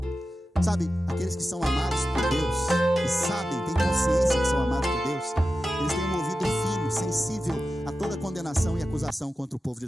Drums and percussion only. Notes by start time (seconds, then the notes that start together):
0.56 darbuka dum
0.83 darbuka tek
1.10 darbuka tek
1.37 darbuka tek
1.63 darbuka tek
2.15 darbuka tek
2.43 darbuka tek
2.68 darbuka tek
3.23 darbuka tek
3.76 darbuka dum
4.30 darbuka tek
4.82 darbuka tek
5.37 darbuka dum
5.64 darbuka tek
5.89 darbuka tek
6.17 darbuka tek
6.43 darbuka tek
6.96 darbuka tek
7.23 darbuka tek
7.50 darbuka tek
8.03 darbuka tek
8.56 darbuka dum